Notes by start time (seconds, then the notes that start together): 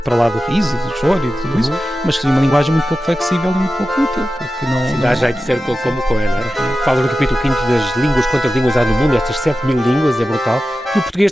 0.09 G#4 B4 E5
0.36 F5
0.62 E5
0.90 D5
1.03 E4 A4 C5
1.44 D5
1.70 A4 C5 E5
2.24 A4 D5 F#5
2.51 G5
2.78 F#5
3.06 E5
3.19 F4 A4 D5
3.60 E5
3.87 A4 C5 F5
4.39 E5 A5
4.66 A#5
4.93 A5
5.20 G5
5.34 F5
5.49 C5 G5
5.74 A5
5.99 G5
6.26 F5
6.41 E5
6.54 G#4 B4 E5
6.81 F5
7.07 E5
7.35 G#5
7.43 F5
7.49 B4 E5 G#5
8.14 E5 G#5 B5
8.67 C5 G5
9.08 A4 C5 F5
9.48 E5
9.77 G4 D5
10.31 C5 E5 A5
10.78 A5
10.85 C#5 E5 G5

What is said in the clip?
para lá do riso e do choro e tudo uhum. isso, mas seria uma linguagem muito pouco flexível e muito pouco útil, porque não... Sim, dá jeito de ser sim, como Coé, não é? Fala no capítulo 5 das línguas, quantas línguas há no mundo, estas 7 mil línguas, é brutal, que o português